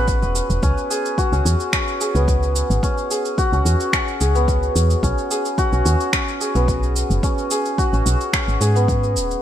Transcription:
Already playing: A1 B3 C#4 F#4 G#4 B4
0.08 kick, cabasa
0.22 E1 B4, cabasa
0.35 B4, cabasa
0.50 E1, cabasa
0.63 C#2 C#4, kick, cabasa
0.78 cabasa
0.90 G#4, cabasa
1.06 cabasa
1.18 F#4, kick, cabasa
1.32 C#2 C#4, cabasa
1.45 E2, cabasa
1.60 cabasa
1.73 C#4, finger snap, kick, cabasa
1.88 cabasa
2.01 G#4, cabasa
2.15 C#2 B3, cabasa
2.28 kick, cabasa
2.43 cabasa
2.56 cabasa
2.70 G#1, cabasa
2.83 C#4, kick, cabasa
2.98 cabasa
3.11 G#4, cabasa
3.25 cabasa
3.38 F#4, kick, cabasa
3.52 C#2 C#4, cabasa
3.65 E2, cabasa
3.80 cabasa
3.93 C#4, finger snap, kick, cabasa
4.08 cabasa
4.21 C#2 G#4, cabasa
4.35 B3, cabasa
4.48 kick, cabasa
4.63 cabasa
4.76 E2, cabasa
4.90 cabasa
5.03 B1 C#4, kick, cabasa
5.18 cabasa
5.31 G#4, cabasa
5.45 cabasa
5.58 F#4, kick, cabasa
5.72 B1 C#4, cabasa
5.86 D#2, cabasa
6.00 cabasa
6.13 C#4, finger snap, kick, cabasa
6.28 cabasa
6.41 G#4, cabasa
6.55 B1 B3, cabasa
6.68 kick, cabasa
6.83 cabasa
6.96 cabasa
7.10 F#1, cabasa
7.23 C#4, kick, cabasa
7.38 cabasa
7.51 G#4, cabasa
7.65 cabasa
7.78 F#4, kick, cabasa
7.93 A1 C#4, cabasa
8.06 B1, cabasa
8.21 cabasa
8.33 C#4, finger snap, kick, cabasa
8.48 G#1, cabasa
8.61 G#2 G#4, cabasa
8.75 B3, cabasa
8.88 kick, cabasa
9.04 cabasa
9.16 D#1, cabasa
9.31 cabasa

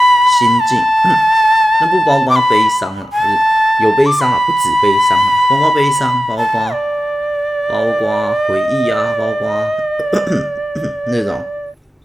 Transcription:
Already playing: B5
0.60 A5
2.29 D6
2.36 B5
3.13 A5
4.06 D6
4.16 D6
4.21 B5
6.38 A5
6.73 D5
8.48 D#5
8.95 D5
9.46 D#5
9.94 D5

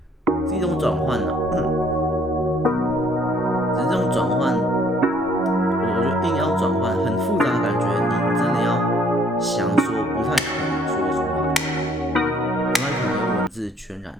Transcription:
0.27 D#2 D#3 C#4 D#4 F#4 A#4 C#5
2.65 B2 F#3 B3 D#4 F#4 A#4
5.02 F#2 C#4 E4 F#4 A#4
7.40 A#2 F3 D4 F4 G#4 A#4
9.78 D#2 D#3 C#4 D#4 F#4 A#4
10.38 finger snap
11.56 finger snap
12.15 B2 F#3 B3 D#4 F#4 A#4
12.75 finger snap

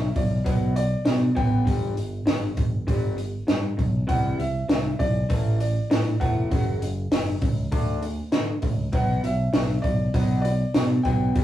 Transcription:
Already playing: B2 F#3 E5
0.15 B1 B2 F#3 D5, kick, open hi-hat
0.44 B1 B2 F#3 B3, kick, open hi-hat
0.76 B2 F#3 D5, open hi-hat
1.05 B2 F#3, snare, open hi-hat
1.35 A1 B2 F#3 B3 G5, kick, open hi-hat
1.65 G1 G2 D3 G3, kick, open hi-hat
1.95 G1 G2 D3, open hi-hat
2.26 G1 G2 D3, snare, open hi-hat
2.57 G1 G2 D3, kick, open hi-hat
2.87 G1 G2 D3 G3, kick, open hi-hat
3.16 G2 D3, open hi-hat
3.47 G2 D3, snare, open hi-hat
3.77 B1 G2 D3, kick, open hi-hat
4.07 C2 C3 E3 G3 F#5, kick, open hi-hat
4.38 C2 C3 E3 E5, open hi-hat
4.68 C2 C3 E3, snare, open hi-hat
4.99 B1 C3 E3 D5, kick, open hi-hat
5.29 A1 A2 E3 A3, kick, open hi-hat
5.60 A2 E3 D5, open hi-hat
5.90 A2 E3, snare, open hi-hat
6.20 E1 A2 E3 A3 F#5, kick, open hi-hat
6.51 F#1 F#2 C#3 F#3, kick, open hi-hat
6.81 F#1 F#2 C#3, open hi-hat
7.12 F#1 F#2 C#3, snare, open hi-hat
7.41 C#2 F#2 C#3, kick, open hi-hat
7.72 D2 D3 A3 D4, kick, open hi-hat
8.02 D3 A3, open hi-hat
8.32 D3 A3, snare, open hi-hat
8.62 C#2 D3 A3, kick, open hi-hat
8.92 B1 B2 F#3 B3 F#5, kick, open hi-hat
9.23 B1 B2 F#3 E5, open hi-hat
9.53 B1 B2 F#3, snare, open hi-hat
9.82 B1 B2 F#3 D5, kick, open hi-hat
10.14 B1 B2 F#3 B3, kick, open hi-hat
10.42 B2 F#3 D5, open hi-hat
10.74 B2 F#3, snare, open hi-hat
11.03 B1 B2 F#3 B3 G5, kick, open hi-hat
11.35 G1 G2 D3 G3, kick, open hi-hat

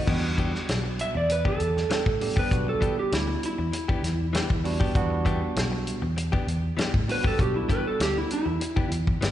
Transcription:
0.06 E2 E3 G3 B3 D4 F#4 G4, kick, crash
0.23 muted clean electric guitar stroke
0.37 E3 B3 D4 G4, kick, closed hi-hat
0.53 muted clean electric guitar stroke, snare
0.69 B1, snare, closed hi-hat
0.84 muted clean electric guitar stroke
0.99 E5, closed hi-hat
1.14 E2 D5, muted clean electric guitar stroke
1.29 B4, muted clean electric guitar stroke, closed hi-hat
1.45 E3 B3 D4 G4 A4, kick
1.59 E2, muted clean electric guitar stroke, closed hi-hat
1.77 snare
1.90 E3 B3 D4 G4, snare, closed hi-hat
2.06 A2, muted clean electric guitar stroke, kick
2.20 G3 B3 D4 G4, muted clean electric guitar stroke, open hi-hat
2.36 B3 D4 G4 B4, kick
2.51 B1 G3 B3 D4 F#4, kick, closed hi-hat
2.67 A4, muted clean electric guitar stroke
2.81 E3 B3 D4 G4, kick, closed hi-hat
2.97 G4, muted clean electric guitar stroke
3.12 D2 E4, snare, closed hi-hat
3.28 muted clean electric guitar stroke
3.43 E4, closed hi-hat
3.58 E2, muted clean electric guitar stroke
3.73 muted clean electric guitar stroke, closed hi-hat
3.88 E3 B3 D4 G4, muted fingered electric bass stroke, kick
4.03 E2, muted clean electric guitar stroke, snare, closed hi-hat
4.33 E3 B3 D4 G4, snare, closed hi-hat
4.50 E2, muted clean electric guitar stroke, kick
4.64 G3 B3 D4 F#4, muted clean electric guitar stroke, open hi-hat
4.80 B3 D4 G4, kick
4.95 E2 G3 B3 D4 F#4, kick, closed hi-hat
5.10 muted clean electric guitar stroke
5.25 E3 B3 D4 G4, kick, closed hi-hat
5.41 muted clean electric guitar stroke
5.56 B1, snare, closed hi-hat
5.72 muted clean electric guitar stroke
5.87 closed hi-hat
6.02 E2, muted clean electric guitar stroke
6.17 muted clean electric guitar stroke, closed hi-hat
6.32 E3 B3 D4 G4, kick
6.47 E2, muted clean electric guitar stroke, closed hi-hat
6.77 E3 B3 D4 G4, snare, closed hi-hat
6.93 A2, muted clean electric guitar stroke, kick
7.08 G3 B3 D4 F#4 B4, muted clean electric guitar stroke, open hi-hat
7.24 B3 D4 G4 A4, kick
7.39 B1 G3 B3 D4 F#4 G4, kick, closed hi-hat
7.54 E4, muted clean electric guitar stroke
7.69 E3 B3 D4 G4 B4, kick, closed hi-hat
7.85 A4, muted clean electric guitar stroke
8.00 D2 G4, snare, closed hi-hat
8.15 E4, muted clean electric guitar stroke
8.30 E4, closed hi-hat
8.46 E2, muted clean electric guitar stroke
8.61 muted clean electric guitar stroke, closed hi-hat
8.76 E3 B3 D4 G4, kick
8.91 E2, muted clean electric guitar stroke, closed hi-hat
9.07 kick
9.21 G1 E3 B3 D4 G4, snare, closed hi-hat

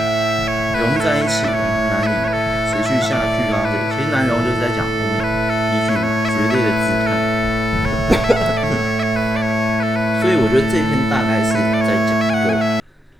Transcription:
Already playing: A2 A3 E5
0.47 C#5
0.74 B4
0.96 C#5
1.00 A4
1.22 C#5
1.27 B4
1.44 D5 E5
1.53 C#5
2.03 B4 E5
2.24 B4 C#5
2.33 A4
2.73 C#5
2.86 E5
3.02 E5 F#5
3.13 D5
3.52 C#5
3.65 B4
3.91 A4
5.20 B4 C#5
5.50 A4
5.89 C#5
5.96 B4
6.03 C#5
6.25 C#5 E5
6.50 E5
6.54 B4
7.07 A4
7.85 C#5
8.24 E5
8.32 F#5
8.37 E5
8.57 D5
8.63 C#5
8.99 C#5 E5
9.16 B4
9.36 D5
9.42 C#5
9.80 A4 B4
9.96 B4
10.22 A4
11.51 C#5
11.55 B4
11.73 D5
11.81 C#5
12.21 E5
12.30 F#5 G#5
12.49 F#5 G#5
12.61 E5

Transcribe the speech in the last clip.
融在一起，我们难以持续下去啊。这其实难融就是在讲后面第一句嘛，决裂的姿态。所以我觉得这篇大概是在讲一个